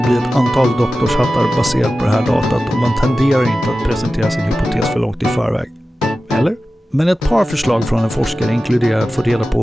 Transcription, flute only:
\new Staff \with { instrumentName = "Flute" } { \time 4/4 \key a \major \tempo 4 = 100 a''8 b''8 cis'''8 cis'''16 b''4~ b''16 gis''8 fis''16 a''16~ | a''8 b''8 cis'''8 cis'''16 b''8. r8 e''8 d''16 fis''16 | fis''16 r8 fis''16 r4 a''16 r16 a''16 r4 r16 | \key d \major r1 | }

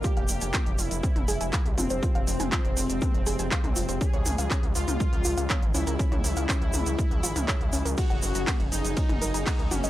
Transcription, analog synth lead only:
\new Staff \with { instrumentName = "Analog synth lead" } { \time 4/4 \key f \minor \tempo 4 = 121 g'4. e'2 c'8~ | c'1 | aes'4. f'2 e'8~ | e'1 |
ges'4. ees'2 des'8 | }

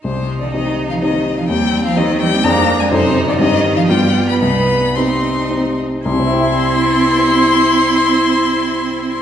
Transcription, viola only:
\new Staff \with { instrumentName = "Viola" } { \time 3/4 \key c \minor \tempo 4 = 113 ees'2. | c'2 d'4 | dis'4 ees'4 f'4 | ees'4 ees'4. r8 |
e'2.~ | e'2. | }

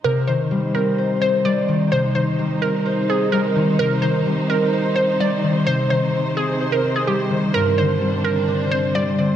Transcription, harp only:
\new Staff \with { instrumentName = "Harp" } { \clef bass \time 4/4 \key c \minor \tempo 4 = 128 c8 ees8 g8 c'8 c''8 c'8 g8 ees8 | c8 ees8 g8 c'8 c''8 c'8 g8 ees8 | c8 ees8 g8 c'8 c''8 c'8 g8 ees8 | c8 ees4 c'8 c''8 c'8 g8 ees8 |
g,8 d8 g8 c'8 d'8 c'8 g8 d8 | }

